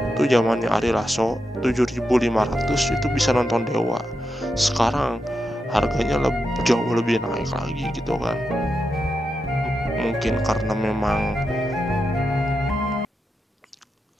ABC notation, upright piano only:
X:1
M:4/4
L:1/8
Q:"Swing" 1/4=147
K:Bbmix
V:1 name="Upright piano"
[B,EAc]2 [B,EAc] z4 [A,DGB] | z3 [B,EAc]3 z2 | z4 z [CFBd]3 | z4 [A,DGB] z3 |
[B,EAc]3 [A,DGB] z4 | [K:Ebmix] z [B,EAd] z6 | [B,EAd] z [CFBe] z4 z | [CFBe]2 [CFBe]3 z3 |]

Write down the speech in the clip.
tuh zamannya Ari Lasso 7500 itu bisa nonton Dewa. Sekarang harganya lebih, jauh lebih naik lagi gitu kan. M mungkin karena memang